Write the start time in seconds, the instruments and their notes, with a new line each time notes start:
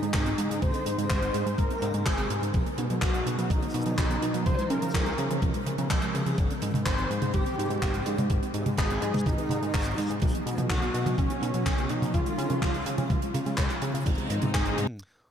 Already playing: analog synth lead D#4
0.02 analog synth bass G#2, synth arpeggio sound G#3, closed hi-hat
0.14 analog synth bass G#1, synth arpeggio sound G#3, kick, clap, closed hi-hat
0.26 synth arpeggio sound C4, closed hi-hat
0.38 analog synth bass G#2, synth arpeggio sound D#4, closed hi-hat
0.50 analog synth bass G#2, synth arpeggio sound G#3, closed hi-hat
0.62 analog synth bass G#1, synth arpeggio sound G#3, analog synth lead C5, kick, closed hi-hat
0.74 synth arpeggio sound C4, closed hi-hat
0.86 analog synth bass G#2, synth arpeggio sound D#4, closed hi-hat
0.98 analog synth bass G#2, synth arpeggio sound G#3, closed hi-hat
1.10 analog synth bass G#1, synth arpeggio sound G#3, analog synth lead C5, kick, clap, closed hi-hat
1.22 synth arpeggio sound C4, closed hi-hat
1.34 analog synth bass G#2, synth arpeggio sound D#4, closed hi-hat
1.46 analog synth bass G#2, synth arpeggio sound G#3, closed hi-hat
1.58 analog synth bass G#1, synth arpeggio sound G#3, analog synth lead A#4, kick, closed hi-hat
1.70 synth arpeggio sound C4, closed hi-hat
1.82 analog synth bass G#2, synth arpeggio sound D#4, closed hi-hat
1.94 analog synth bass G#2, synth arpeggio sound G#3, closed hi-hat
2.06 analog synth bass G#1, synth arpeggio sound G#3, analog synth lead G#4, kick, clap, closed hi-hat
2.18 synth arpeggio sound C4, clap, closed hi-hat
2.30 analog synth bass G#2, synth arpeggio sound D#4, closed hi-hat
2.42 analog synth bass G#2, synth arpeggio sound G#3, closed hi-hat
2.54 analog synth bass B1, synth arpeggio sound F#3, kick, closed hi-hat
2.66 synth arpeggio sound B3, closed hi-hat
2.78 analog synth bass B2, synth arpeggio sound D#4, closed hi-hat
2.90 analog synth bass B2, synth arpeggio sound F#3, closed hi-hat
3.02 analog synth bass B1, analog synth lead F#4, kick, clap, closed hi-hat
3.14 synth arpeggio sound B3, closed hi-hat
3.26 analog synth bass B2, synth arpeggio sound D#4, closed hi-hat
3.38 analog synth bass B2, synth arpeggio sound F#3, closed hi-hat
3.50 analog synth bass B1, synth arpeggio sound F#3, analog synth lead D#4, kick, closed hi-hat
3.62 synth arpeggio sound B3, closed hi-hat
3.74 analog synth bass B2, synth arpeggio sound D#4, closed hi-hat
3.86 analog synth bass B2, synth arpeggio sound F#3, closed hi-hat
3.98 analog synth bass B1, synth arpeggio sound F#3, kick, clap, closed hi-hat
4.10 synth arpeggio sound B3, closed hi-hat
4.22 analog synth bass B2, synth arpeggio sound D#4, closed hi-hat
4.34 analog synth bass B2, synth arpeggio sound F#3, closed hi-hat
4.46 analog synth bass C#2, analog synth lead C5, kick, closed hi-hat
4.58 synth arpeggio sound G#3, closed hi-hat
4.70 analog synth bass C#3, synth arpeggio sound C#4, analog synth lead A#4, closed hi-hat
4.82 analog synth bass C#3, synth arpeggio sound F3, closed hi-hat
4.94 analog synth bass C#2, synth arpeggio sound F3, kick, clap, closed hi-hat
5.06 synth arpeggio sound G#3, closed hi-hat
5.18 analog synth bass C#3, synth arpeggio sound C#4, closed hi-hat
5.30 analog synth bass C#3, synth arpeggio sound F3, closed hi-hat
5.42 analog synth bass C#2, synth arpeggio sound F3, kick, closed hi-hat
5.54 synth arpeggio sound G#3, closed hi-hat
5.66 analog synth bass C#3, synth arpeggio sound C#4, closed hi-hat
5.78 analog synth bass C#3, synth arpeggio sound F3, closed hi-hat
5.90 analog synth bass C#2, synth arpeggio sound F3, kick, clap, closed hi-hat
6.02 synth arpeggio sound G#3, clap, closed hi-hat
6.14 analog synth bass C#3, synth arpeggio sound C#4, closed hi-hat
6.26 analog synth bass C#3, synth arpeggio sound F3, closed hi-hat
6.38 analog synth bass G#1, synth arpeggio sound G#3, kick, closed hi-hat
6.50 synth arpeggio sound C4, closed hi-hat
6.62 analog synth bass G#2, synth arpeggio sound D#4, closed hi-hat
6.74 analog synth bass G#2, synth arpeggio sound G#3, closed hi-hat, high tom
6.86 analog synth bass G#1, synth arpeggio sound G#3, analog synth lead C5, kick, clap, closed hi-hat
6.98 synth arpeggio sound C4, closed hi-hat
7.10 analog synth bass G#2, synth arpeggio sound D#4, closed hi-hat
7.22 analog synth bass G#2, synth arpeggio sound G#3, closed hi-hat, high tom
7.34 analog synth bass G#1, synth arpeggio sound G#3, analog synth lead G4, kick, closed hi-hat
7.46 synth arpeggio sound C4, closed hi-hat
7.58 analog synth bass G#2, synth arpeggio sound D#4, closed hi-hat
7.70 analog synth bass G#2, synth arpeggio sound G#3, closed hi-hat
7.82 analog synth bass G#1, synth arpeggio sound G#3, kick, clap, closed hi-hat
7.94 synth arpeggio sound C4, closed hi-hat
8.06 analog synth bass G#2, synth arpeggio sound D#4, closed hi-hat
8.18 analog synth bass G#2, synth arpeggio sound G#3, closed hi-hat, high tom
8.30 analog synth bass G#1, synth arpeggio sound G#3, kick, closed hi-hat
8.42 synth arpeggio sound C4, closed hi-hat
8.54 analog synth bass G#2, synth arpeggio sound D#4, closed hi-hat
8.66 analog synth bass G#2, synth arpeggio sound G#3, closed hi-hat, high tom
8.78 analog synth bass G#1, synth arpeggio sound G#3, analog synth lead G#4, kick, clap, closed hi-hat
8.90 synth arpeggio sound C4, closed hi-hat
9.02 analog synth bass G#2, synth arpeggio sound D#4, closed hi-hat
9.14 analog synth bass G#2, synth arpeggio sound G#3, closed hi-hat, high tom
9.26 analog synth bass G#1, synth arpeggio sound G#3, analog synth lead D#4, kick, closed hi-hat, high tom
9.38 synth arpeggio sound C4, closed hi-hat
9.49 analog synth bass G#2, synth arpeggio sound D#4, closed hi-hat, high tom
9.62 analog synth bass G#2, synth arpeggio sound G#3, closed hi-hat
9.74 analog synth bass G#1, synth arpeggio sound G#3, kick, clap, closed hi-hat
9.86 synth arpeggio sound C4, clap, closed hi-hat
9.98 analog synth bass G#2, synth arpeggio sound D#4, closed hi-hat
10.10 analog synth bass G#2, synth arpeggio sound G#3, closed hi-hat
10.22 analog synth bass B1, synth arpeggio sound F#3, kick, closed hi-hat
10.34 synth arpeggio sound B3, closed hi-hat
10.46 analog synth bass B2, synth arpeggio sound D#4, closed hi-hat
10.58 analog synth bass B2, synth arpeggio sound F#3, closed hi-hat, high tom
10.70 analog synth bass B1, synth arpeggio sound F#3, analog synth lead F#4, kick, clap, closed hi-hat
10.82 synth arpeggio sound B3, closed hi-hat
10.94 analog synth bass B2, synth arpeggio sound D#4, closed hi-hat
11.06 analog synth bass B2, synth arpeggio sound F#3, closed hi-hat, high tom
11.18 analog synth bass B1, synth arpeggio sound F#3, analog synth lead C#4, kick, closed hi-hat
11.30 synth arpeggio sound B3, closed hi-hat
11.42 analog synth bass B2, synth arpeggio sound D#4, closed hi-hat
11.54 analog synth bass B2, synth arpeggio sound F#3, closed hi-hat
11.66 analog synth bass B1, kick, clap, closed hi-hat
11.78 synth arpeggio sound B3, closed hi-hat
11.89 analog synth bass B2, analog synth lead D#4, synth arpeggio sound D#4, closed hi-hat
12.02 analog synth bass B2, synth arpeggio sound F#3, closed hi-hat, high tom
12.14 analog synth bass C#2, synth arpeggio sound F3, analog synth lead F4, kick, closed hi-hat
12.26 synth arpeggio sound G#3, closed hi-hat
12.38 analog synth bass C#3, synth arpeggio sound C#4, closed hi-hat
12.50 analog synth bass C#3, synth arpeggio sound F3, closed hi-hat, high tom
12.62 analog synth bass C#2, synth arpeggio sound F3, kick, clap, closed hi-hat
12.74 synth arpeggio sound G#3, closed hi-hat
12.86 analog synth bass C#3, synth arpeggio sound C#4, closed hi-hat
12.98 analog synth bass C#3, synth arpeggio sound F3, closed hi-hat, high tom
13.10 analog synth bass C#2, synth arpeggio sound F3, kick, closed hi-hat, high tom
13.22 synth arpeggio sound G#3, closed hi-hat
13.34 analog synth bass C#3, synth arpeggio sound G#4, closed hi-hat, high tom
13.46 analog synth bass C#3, synth arpeggio sound G#3, closed hi-hat
13.58 analog synth bass C#2, synth arpeggio sound C#5, kick, clap, closed hi-hat
13.70 synth arpeggio sound F4, clap, closed hi-hat
13.82 analog synth bass C#3, synth arpeggio sound C#5, closed hi-hat
13.94 analog synth bass C#3, synth arpeggio sound F5, closed hi-hat
14.06 analog synth bass G#1, string section G#3 C4 D#4, synth arpeggio sound G#3, kick, closed hi-hat, crash
14.18 synth arpeggio sound C4, closed hi-hat
14.30 analog synth bass G#2, synth arpeggio sound D#4, closed hi-hat
14.42 analog synth bass G#2, synth arpeggio sound G#3, closed hi-hat, high tom
14.54 analog synth bass G#1, synth arpeggio sound G#3, analog synth lead G#4, kick, clap, closed hi-hat
14.66 synth arpeggio sound C4, closed hi-hat
14.78 analog synth bass G#2, synth arpeggio sound D#4, closed hi-hat